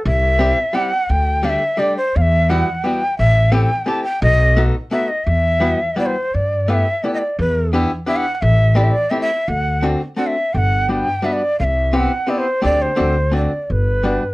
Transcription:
0.05 upright bass C2, shakuhachi E5
0.39 hollow-body jazz guitar G3 C4 E4 G4
0.73 hollow-body jazz guitar G3 C4 E4 G4, shakuhachi F#5
1.09 upright bass D2, shakuhachi G5
1.43 hollow-body jazz guitar G3 A3 D4 G4, shakuhachi F5
1.49 shakuhachi E5
1.77 hollow-body jazz guitar G3 A3 D4 G4, shakuhachi D5
1.97 shakuhachi C5
2.15 upright bass E2, shakuhachi F5
2.21 shakuhachi E5
2.49 hollow-body jazz guitar G3 B3 E4 F#4, shakuhachi F#5
2.84 hollow-body jazz guitar G3 B3 E4 F#4, shakuhachi G5
3.18 upright bass A1, shakuhachi E5
3.52 hollow-body jazz guitar A3 C4 E4 G4, shakuhachi G5
3.86 hollow-body jazz guitar A3 C4 E4 G4, shakuhachi A5
4.04 shakuhachi G5
4.22 upright bass B1, shakuhachi D#5
4.57 hollow-body jazz guitar A3 B3 D#4 F#4
4.91 hollow-body jazz guitar A3 B3 D#4 F#4, shakuhachi E5
5.08 shakuhachi D#5
5.25 upright bass E2, shakuhachi E5
5.60 hollow-body jazz guitar G3 B3 E4 F#4
5.96 hollow-body jazz guitar G3 B3 E4 F#4, shakuhachi D5
6.06 shakuhachi C5
6.34 upright bass G2, shakuhachi D5
6.68 hollow-body jazz guitar A3 B3 E4 G4, shakuhachi F5
6.73 shakuhachi E5
7.03 hollow-body jazz guitar A3 B3 E4 G4, shakuhachi D5
7.14 shakuhachi D#5
7.18 shakuhachi D5
7.38 upright bass E2, shakuhachi B4
7.73 hollow-body jazz guitar B3 D4 E4 G4
8.07 hollow-body jazz guitar B3 D4 E4 G4, shakuhachi E5
8.16 shakuhachi F#5
8.35 shakuhachi F#5
8.42 upright bass A1, shakuhachi E5
8.75 hollow-body jazz guitar A3 C4 E4 G4, shakuhachi D5
8.84 shakuhachi E5
8.91 shakuhachi D5
9.10 hollow-body jazz guitar A3 C4 E4 G4, shakuhachi E5
9.21 shakuhachi E5
9.48 upright bass D2, shakuhachi F#5
9.82 hollow-body jazz guitar A3 C4 D4 F#4
10.16 hollow-body jazz guitar A3 C4 D4 F#4, shakuhachi F#5
10.27 shakuhachi E5
10.54 upright bass G1, shakuhachi G5
10.58 shakuhachi F#5
10.89 hollow-body jazz guitar G3 B3 D4 F#4, shakuhachi G5
11.22 hollow-body jazz guitar G3 B3 D4 F#4, shakuhachi E5
11.33 shakuhachi D5
11.60 upright bass C2, shakuhachi F5
11.64 shakuhachi E5
11.93 hollow-body jazz guitar B3 C4 E4 G4, shakuhachi F#5
12.27 hollow-body jazz guitar B3 C4 E4 G4, shakuhachi D5
12.38 shakuhachi C5
12.62 upright bass D2, hollow-body jazz guitar A3 C4 D4 G4, shakuhachi D5
12.82 shakuhachi C5
12.96 upright bass D2, hollow-body jazz guitar A3 C4 D4 F#4
13.32 hollow-body jazz guitar A3 C4 D4 F#4
13.36 shakuhachi D5
13.70 upright bass G1, shakuhachi B4
14.03 hollow-body jazz guitar G3 B3 D4 F#4

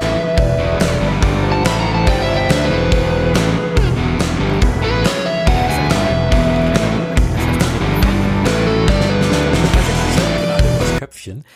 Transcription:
Already playing: fingered electric bass A1, overdriven electric guitar A2 E3 A3, lead electric guitar B4, electric slide guitar E5
0.16 muted overdriven electric guitar stroke, muted fingered electric bass stroke
0.37 fingered electric bass E1, overdriven electric guitar E2 B2, kick, open hi-hat
0.58 fingered electric bass E1, overdriven electric guitar E2 B2 E3, tonewheel organ B3 E4 G#4 B4
0.79 fingered electric bass E1, overdriven electric guitar E2 B2, snare, open hi-hat
1.00 fingered electric bass G1, overdriven electric guitar G2 D3 G3, tonewheel organ B3 E4 G#4 B4
1.22 fingered electric bass G1, overdriven electric guitar G2 D3 G3, tonewheel organ G3 D4 G4 D5, kick, open hi-hat
1.52 lead electric guitar F#5, electric slide guitar A5
1.64 fingered electric bass A1, overdriven electric guitar A2 E3 A3, tonewheel organ A3 E4 A4 E5, lead electric guitar E5, electric slide guitar B5, snare, open hi-hat
1.80 lead electric guitar F#5, electric slide guitar A#5
1.93 lead electric guitar F#5, electric slide guitar A5
2.06 fingered electric bass G1, overdriven electric guitar G2 D3 G3, tonewheel organ G3 D4 G4 D5, lead electric guitar D5, electric slide guitar G5, kick, open hi-hat
2.22 lead electric guitar C#5, electric slide guitar E5
2.28 tonewheel organ G3 D4 G4 D5
2.36 lead electric guitar E5, electric slide guitar G5
2.49 fingered electric bass D2, overdriven electric guitar D3 A3 D4, tonewheel organ B3 E4 G#4 B4, lead electric guitar B4, electric slide guitar E5, snare, open hi-hat
2.65 lead electric guitar G#4, electric slide guitar B4
2.70 fingered electric bass E1, overdriven electric guitar E2 B2 E3, tonewheel organ B3 E4 G#4 C#5
2.92 fingered electric bass E1, overdriven electric guitar E2 B2 E3, tonewheel organ B3 E4 G#4 B4, kick, open hi-hat
3.34 fingered electric bass A1, overdriven electric guitar A2 E3 A3, snare, open hi-hat
3.55 muted overdriven electric guitar stroke, muted fingered electric bass stroke
3.77 fingered electric bass E1, overdriven electric guitar E2 B2, kick, open hi-hat
3.97 fingered electric bass E1, overdriven electric guitar E2 B2 E3, tonewheel organ B3 E4 G#4 B4
4.19 fingered electric bass E1, overdriven electric guitar E2 B2, snare, open hi-hat
4.40 fingered electric bass G1, overdriven electric guitar G2 D3 G3, tonewheel organ B3 E4 G#4 B4
4.61 fingered electric bass E1, overdriven electric guitar E2 B2, tonewheel organ B3 E4 G#4 B4, kick, open hi-hat
4.82 fingered electric bass A1, overdriven electric guitar A2 E3 A3, lead electric guitar G#4, electric slide guitar B4
5.04 lead electric guitar G#4, electric slide guitar C#5, muted overdriven electric guitar stroke, muted fingered electric bass stroke, snare, open hi-hat
5.26 lead electric guitar C#5, electric slide guitar E5
5.46 fingered electric bass E1, overdriven electric guitar E2 B2 E3, lead electric guitar B4, electric slide guitar F#5, kick, open hi-hat
5.67 fingered electric bass D2, overdriven electric guitar D3 A3 D4, tonewheel organ B3 E4 G#4 B4, lead electric guitar E5, electric slide guitar G#5
5.88 fingered electric bass G1, overdriven electric guitar G2 D3 G3, lead electric guitar B4, electric slide guitar E5, snare, open hi-hat
6.09 fingered electric bass E1, overdriven electric guitar E2 B2, tonewheel organ B3 E4 G#4 B4
6.30 fingered electric bass E1, overdriven electric guitar E2 B2 E3, tonewheel organ B3 E4 G#4 B4, kick, open hi-hat
6.73 fingered electric bass A1, overdriven electric guitar A2 E3 A3, snare, open hi-hat
6.95 muted overdriven electric guitar stroke, muted fingered electric bass stroke
7.16 fingered electric bass E1, overdriven electric guitar E2 B2, kick, open hi-hat
7.36 fingered electric bass E1, overdriven electric guitar E2 B2 E3, tonewheel organ B3 E4 G#4 B4
7.59 fingered electric bass E1, overdriven electric guitar E2 B2, snare, open hi-hat
7.80 fingered electric bass G1, overdriven electric guitar G2 D3 G3, tonewheel organ B3 E4 G#4 D5
8.01 fingered electric bass G1, overdriven electric guitar G2 D3 G3, tonewheel organ G3 D4 G4 D5, kick, open hi-hat
8.44 fingered electric bass A1, overdriven electric guitar A2 E3 A3, tonewheel organ A3 E4 A4 E5, lead electric guitar E4, electric slide guitar B4, snare, open hi-hat
8.67 lead electric guitar F#4, electric slide guitar A4
8.87 fingered electric bass G1, overdriven electric guitar G2 D3 G3, tonewheel organ G3 D4 G4 D5, lead electric guitar G4, electric slide guitar D5, kick, snare
9.00 snare
9.10 tonewheel organ G3 D4 G4 D5, lead electric guitar G#4, electric slide guitar B4
9.21 snare
9.30 fingered electric bass D2, overdriven electric guitar D3 A3 D4, tonewheel organ B3 E4 G#4 B4, snare
9.51 fingered electric bass E1, overdriven electric guitar E2 B2 E3, tonewheel organ B3 E4 G#4 B4, snare
9.64 snare
9.73 fingered electric bass E1, overdriven electric guitar E2 B2 E3, tonewheel organ B3 E4 G#4 B4, kick, crash
9.95 open hi-hat
10.16 fingered electric bass A1, overdriven electric guitar A2 E3 A3, electric slide guitar D5, snare, open hi-hat
10.38 muted overdriven electric guitar stroke, muted fingered electric bass stroke, open hi-hat
10.59 fingered electric bass E1, overdriven electric guitar E2 B2, kick, open hi-hat
10.80 fingered electric bass E1, overdriven electric guitar E2 B2 E3, tonewheel organ B3 E4 G#4 B4, electric slide guitar B4, open hi-hat

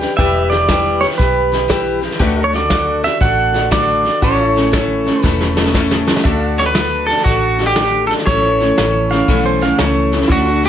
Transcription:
Already playing: pedal steel guitar G4 B4 D5 G5
0.01 steel-string acoustic guitar D4 G4 B4, snare
0.17 fingered electric bass E1, steel-string acoustic guitar E3 G3 E4 G4 B4, pedal steel guitar G4 B4 D5 E5, kick, snare
0.45 pedal steel guitar E5
0.50 steel-string acoustic guitar G4 B4, pedal steel guitar D5, snare
0.54 steel-string acoustic guitar E4
0.68 steel-string acoustic guitar E3 G3 E4 G4 B4, kick, snare, hi-hat pedal
1.01 steel-string acoustic guitar E4 G4 B4, pedal steel guitar C#5, snare
1.10 snare
1.18 fingered electric bass B1, steel-string acoustic guitar G3 E4 G4 B4, pedal steel guitar B4, kick, snare
1.52 steel-string acoustic guitar E4 G4 B4, snare
1.68 steel-string acoustic guitar E3 G3 E4 G4 B4, kick, snare, hi-hat pedal
2.01 steel-string acoustic guitar E4 G4 B4, snare
2.11 snare
2.19 fingered electric bass D2, steel-string acoustic guitar D3 A3 D4 F#4 A4, pedal steel guitar G4 B4 E5, kick, snare
2.40 pedal steel guitar F#4
2.44 pedal steel guitar A4 C#5 D5
2.53 steel-string acoustic guitar D4 F#4 A4, pedal steel guitar D5, snare
2.70 steel-string acoustic guitar D3 A3 D4 F#4 A4, kick, snare, hi-hat pedal
3.03 steel-string acoustic guitar D4 F#4 A4, pedal steel guitar E5, snare
3.20 fingered electric bass A1, steel-string acoustic guitar A3 D4 F#4 A4, pedal steel guitar F#5, kick, snare
3.52 steel-string acoustic guitar D4 F#4 A4, snare
3.71 steel-string acoustic guitar D3 A3 D4 F#4 A4, pedal steel guitar D5, kick, snare, hi-hat pedal
4.05 steel-string acoustic guitar D4 F#4 A4, snare
4.22 fingered electric bass A1, steel-string acoustic guitar A2 E3 A3 C#4 E4 A4, pedal steel guitar F#4 A4 C#5 D5, kick, snare
4.44 pedal steel guitar E4 C#5
4.56 steel-string acoustic guitar A3 C#4 E4 A4, snare
4.72 steel-string acoustic guitar A2 E3 A3 C#4 E4 A4, kick, snare, hi-hat pedal
5.05 steel-string acoustic guitar A3 C#4 E4 A4, snare
5.22 fingered electric bass E1, steel-string acoustic guitar A3 C#4 E4 A4, pedal steel guitar B4, kick, snare
5.40 snare
5.56 steel-string acoustic guitar A3 C#4 E4 A4, snare
5.66 snare
5.73 steel-string acoustic guitar A2 E3 A3 C#4 E4 A4, kick, snare, hi-hat pedal
5.91 snare
6.07 steel-string acoustic guitar A3 C#4 E4 A4, snare
6.16 snare
6.23 fingered electric bass D2, steel-string acoustic guitar D3 A3 D4 F#4 A4, pedal steel guitar A4 D5 E5, kick, snare
6.49 pedal steel guitar F#5
6.57 steel-string acoustic guitar D4 F#4 A4, clean electric guitar C#5, snare
6.66 clean electric guitar B4
6.74 steel-string acoustic guitar A3 D4 F#4 A4, snare, hi-hat pedal
7.08 steel-string acoustic guitar D4 F#4 A4, snare
7.17 snare
7.25 fingered electric bass A1, steel-string acoustic guitar D3 A3 D4 F#4 A4, kick, snare
7.58 steel-string acoustic guitar D4 F#4 A4, snare
7.67 clean electric guitar G4
7.75 steel-string acoustic guitar A3 D4 F#4 A4, snare, hi-hat pedal
8.09 steel-string acoustic guitar D4 F#4 A4, snare
8.18 snare
8.26 fingered electric bass A1, steel-string acoustic guitar A2 E3 A3 C#4 E4 A4, pedal steel guitar F#3 A4 C#5, clean electric guitar C#5, kick, snare
8.51 pedal steel guitar E3
8.60 steel-string acoustic guitar A3 C#4 E4 A4, snare
8.77 fingered electric bass A1, steel-string acoustic guitar A3 C#4 E4 A4, snare, hi-hat pedal
9.10 steel-string acoustic guitar A3 C#4 E4 A4, pedal steel guitar F5, snare
9.28 fingered electric bass B1, steel-string acoustic guitar A2 E3 A3 C#4 E4 A4, kick, snare
9.46 pedal steel guitar C5
9.61 steel-string acoustic guitar A3 C#4 E4 A4, pedal steel guitar F5, snare
9.78 fingered electric bass C#2, steel-string acoustic guitar A3 C#4 E4 A4, pedal steel guitar C#5, snare, hi-hat pedal
10.12 steel-string acoustic guitar A3 C#4 E4 A4, snare
10.21 snare
10.28 fingered electric bass D2, steel-string acoustic guitar D3 A3 D4 F#4, pedal steel guitar C#4 E4 A4, kick, snare
10.32 steel-string acoustic guitar A4
10.51 pedal steel guitar D4 F#4
10.63 steel-string acoustic guitar A4, snare

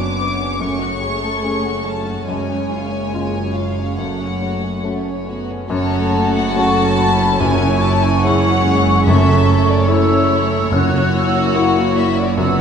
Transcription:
Already playing: double bass section F#1, grand piano F#2 B3 C#4 F#4, cello section F#2, viola section B3 D4, violin section C#4 C#5 D6
0.18 violin section B3
0.40 violin section C#4
0.61 grand piano F#2, viola section A3 C#4, violin section C#4 C#6
0.81 violin section F#4
1.01 violin section G#4
1.22 violin section A4
1.44 grand piano G#3 A3 C#4, violin section G#4
1.65 violin section F#4
1.84 violin section C#4 A5
2.06 violin section F#4
2.27 double bass section F#1, cello section F#2, grand piano F#2, violin section G#3 C#5 G#5, viola section G#3
2.48 violin section C#4
2.70 violin section F4
2.92 violin section C#4
3.12 violin section G#3, grand piano G#3 C#4 F4
3.35 violin section C#4
3.55 violin section F4 F5
3.77 violin section C#4
3.98 grand piano F#2, viola section A3, violin section A3 F#5
4.21 violin section C#4
4.43 violin section F#4
4.64 violin section C#4
4.83 grand piano A3 C#4 F#4, violin section A3, viola section A3
5.06 violin section C#4
5.28 viola section B3, violin section F#4
5.49 violin section C#4
5.70 double bass section F#1, grand piano F#2, cello section F#2, french horn section F#3 C#4, viola section A3 C#4, violin section F#4 A4 C#5, flute section A5
6.34 violin section F#5
6.54 grand piano A3 C#4 F#4, viola section C#4, violin section A4 A5, flute section C#6
6.99 viola section E4, flute section B5
7.39 grand piano F#2, timpani F#2, violin section E4 C#5 G#5, flute section C#6
7.81 violin section A5
8.02 violin section G#5
8.23 grand piano G#3 C#4 E4, viola section C#4 E4, violin section G#4 C#5 F#5
8.65 viola section G#3
9.05 timpani F#2, grand piano F#2, viola section A3 C#4, french horn section A3, violin section A4 C#5 E5
9.68 violin section D5
9.88 grand piano A3 C#4 E4, viola section A3, violin section E4 C#5, flute section E6
10.71 double bass section F#1, timpani F#2, cello section F#2, grand piano F#2, french horn section A#3 E4, viola section A#3 C#4, violin section F#4 C#5, flute section F#6
11.14 viola section A#3, flute section E6
11.55 grand piano A#3 E4 F#4, viola section E4, flute section C#6
11.95 violin section E5
12.17 violin section D5
12.37 grand piano F#2, timpani F#2, french horn section D3 B3, viola section B3 D4, violin section F#4 C#5, flute section E6

